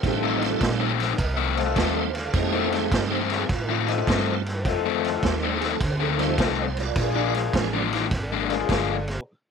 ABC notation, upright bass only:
X:1
M:4/4
L:1/8
Q:"Swing" 1/4=104
K:Fmix
V:1 name="Upright bass" clef=bass
A,,,2 B,,,2 C,,2 E,,2 | F,,2 G,,2 A,,2 G,,2 | F,,2 E,,2 D,,2 C,,2 | B,,,2 A,,,2 _A,,,2 G,,,2 |]